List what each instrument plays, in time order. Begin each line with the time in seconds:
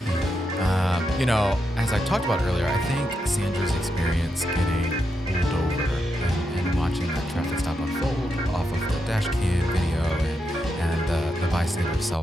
Already playing: fingered electric bass A2
0.06 clean electric guitar F2 C3, tonewheel organ A4 C5, upright piano C#5, snare, ride
0.14 tonewheel organ D#4 G4 A4 C5
0.21 clean electric guitar F2 D3, fingered electric bass F2, horn section D#4 F4 A4, upright piano G#4, kick, snare, ride
0.49 clean electric guitar F2 D3, tonewheel organ A4 C5, upright piano C#5, snare, ride
0.56 tonewheel organ D#4 G4 A4 C5
0.65 fingered electric bass D#2, clean electric guitar D#3 A#3, upright piano A#4 C#5, kick, snare, ride
0.92 clean electric guitar D#3 A#3, horn section D#4 G4 C#5, tonewheel organ A#4 C#5, snare, ride
1.00 tonewheel organ F4 G4 A#4 C#5
1.08 fingered electric bass C#2, clean electric guitar D#3 C4, kick, snare, ride
1.35 clean electric guitar D#3 C4, tonewheel organ A#4 C#5, snare, ride
1.44 tonewheel organ F4 G4 A#4 C#5
1.52 fingered electric bass A#1, clean electric guitar D#3 A#3, kick, snare, ride
1.79 clean electric guitar D#3 A#3, tonewheel organ A#4 C#5, snare, ride
1.88 tonewheel organ F4 G4 A#4 C#5
1.95 fingered electric bass C2, clean electric guitar D#3 C4, horn section D#4 G4 C#5, kick, snare, ride
2.20 clean electric guitar D#3, tonewheel organ A#4, upright piano A5, ride
2.24 clean electric guitar C4, tonewheel organ C#5, upright piano A#5, snare
2.31 tonewheel organ F4 G4 A#4 C#5
2.38 fingered electric bass A#1, clean electric guitar A#2 F3, upright piano F5, kick, snare, ride
2.53 upright piano C#5
2.64 clean electric guitar A#2 F3, horn section D4 G#4 A#4, tonewheel organ C5, upright piano A5
2.68 tonewheel organ D5, upright piano A#5, snare, ride
2.74 tonewheel organ F4 G#4 C5 D5
2.82 fingered electric bass D2, clean electric guitar A#2 G3, upright piano F5, kick, snare, ride
2.97 upright piano C#5
3.08 clean electric guitar A#2 G3, tonewheel organ C5 F5, upright piano A5, muted fingered electric bass stroke, ride
3.12 upright piano A#5, snare
3.18 tonewheel organ F4 G#4 C5 D5
3.25 fingered electric bass G1, clean electric guitar A#2 F3, upright piano F5, kick, snare, ride
3.42 upright piano C#5
3.53 clean electric guitar A#2 F3, upright piano A#4, tonewheel organ C5 F5, snare, ride
3.61 tonewheel organ F4 G#4 C5 D5
3.68 fingered electric bass G#1, clean electric guitar A#2 G3, horn section D4 G#4 A#4, kick, snare, ride
3.97 clean electric guitar A#2 G3, tonewheel organ C5 D5, snare, ride
4.05 tonewheel organ F4 G#4 C5 D5
4.12 fingered electric bass F1, clean electric guitar F2 C3, kick, snare, ride
4.40 clean electric guitar F2 C3, horn section D#4 F4 A4, tonewheel organ C5 D#5, snare, ride
4.48 tonewheel organ G4 A4 C5 D#5
4.55 fingered electric bass G1, clean electric guitar F2 D3, kick, snare, ride
4.83 clean electric guitar F2 D3, tonewheel organ C5 D#5, snare, ride
4.91 tonewheel organ G4 A4 C5 D#5
4.98 fingered electric bass A1, clean electric guitar F2 C3, kick, snare, ride
5.26 clean electric guitar F2 C3, tonewheel organ C5 D#5, snare, ride
5.34 tonewheel organ G4 A4 C5 D#5
5.42 fingered electric bass C2, clean electric guitar F2 D3, horn section D#4 F4 A4, kick, snare, ride
5.70 clean electric guitar F2 D3, tonewheel organ C5 D#5, snare, ride
5.78 tonewheel organ G4 A4 C5 D#5
5.85 fingered electric bass A#1, clean electric guitar A#2 F3, kick, snare, crash
5.91 electric slide guitar A#4
6.13 clean electric guitar A#2 F3, tonewheel organ C5 D5, snare, ride
6.20 tonewheel organ F4 G#4 C5 D5, electric slide guitar G#4
6.29 fingered electric bass D2, clean electric guitar A#2 G3, kick, snare, ride
6.35 electric slide guitar F4
6.57 clean electric guitar A#2 G3, tonewheel organ C5 D5, snare, ride
6.64 electric slide guitar C#4, tonewheel organ F4 G#4 C5 D5
6.72 fingered electric bass A#1, clean electric guitar A#2 F3, kick, snare, ride
7.00 clean electric guitar A#2 F3, tonewheel organ C5 D5, snare, ride
7.08 tonewheel organ F4 G#4 C5 D5
7.15 fingered electric bass D2, clean electric guitar A#2 G3, kick, snare, ride
7.35 electric slide guitar C#4
7.43 clean electric guitar A#2 G3, tonewheel organ C5 D5, snare, ride
7.51 tonewheel organ F4 G#4 C5 D5
7.59 fingered electric bass D#2, clean electric guitar D#3 A#3, kick, snare, ride
7.78 electric slide guitar C#4
7.87 clean electric guitar D#3 A#3, tonewheel organ A#4 C#5, snare, ride
7.94 tonewheel organ F4 G4 A#4 C#5
8.02 fingered electric bass A#1, clean electric guitar D#3 C4, kick, snare, ride
8.30 clean electric guitar D#3 C4, tonewheel organ A#4 C#5, snare, ride
8.38 tonewheel organ F4 G4 A#4 C#5
8.45 fingered electric bass G1, clean electric guitar D#3 A#3, upright piano D#4, kick, snare, ride
8.62 upright piano F4
8.74 clean electric guitar D#3 A#3, tonewheel organ A#4 C#5, upright piano A#4, snare, ride
8.81 tonewheel organ F4 G4 A#4 C#5
8.86 fingered electric bass G#1, clean electric guitar D#3, upright piano C5, kick, ride
8.90 clean electric guitar C4, upright piano C#5, snare
9.17 clean electric guitar D#3 C4, tonewheel organ A#4 C5, snare, ride
9.25 tonewheel organ F4 G4 A#4 C#5
9.32 fingered electric bass A#1, clean electric guitar A#2 F3, upright piano F5, kick, snare, ride
9.48 upright piano A#4
9.58 clean electric guitar A#2 F3, tonewheel organ G#4, upright piano A4, ride
9.62 upright piano A#4, tonewheel organ C5, snare
9.68 tonewheel organ D4 F4 G#4 C5
9.76 fingered electric bass C2, clean electric guitar A#2 G3, kick, snare, ride
10.04 clean electric guitar A#2 G3, tonewheel organ G#4 C5, snare, ride
10.11 tonewheel organ D4 F4 G#4 C5, electric slide guitar C#5
10.20 fingered electric bass D2, clean electric guitar A#2 F3, kick, snare, ride
10.24 electric slide guitar A#4
10.40 electric slide guitar G#4
10.47 clean electric guitar A#2 F3, tonewheel organ G#4 C5, snare, ride
10.54 tonewheel organ D4 F4 G#4 D5, electric slide guitar C#5
10.63 fingered electric bass D#2, clean electric guitar A#2 G3, kick, snare, ride
10.68 electric slide guitar A#4
10.83 electric slide guitar G#4
10.90 clean electric guitar A#2 G3, tonewheel organ G#4 D5, snare, ride
10.97 tonewheel organ D4 F4 G#4 C5, electric slide guitar G#4
11.07 fingered electric bass F2, clean electric guitar A#2 F3, kick, snare, ride
11.34 clean electric guitar A#2 F3, tonewheel organ G#4 C5, snare, ride
11.41 tonewheel organ D4 F4 G#4 D5
11.50 fingered electric bass G2, clean electric guitar A#2 G3, kick, snare, ride
11.76 clean electric guitar A#2 G3, upright piano G4, tonewheel organ G#4 C5, snare, ride
11.81 upright piano G#4
11.85 tonewheel organ D4 F4 G#4 C5
11.93 fingered electric bass G#2, clean electric guitar A#2 F3, kick, snare, ride
12.09 upright piano A#4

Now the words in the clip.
Mm. Um, you know, as I talked about earlier, I think Sandra's experience getting pulled over and and watching that traffic stop unfold off of the dash cam video and and the the bystander's cell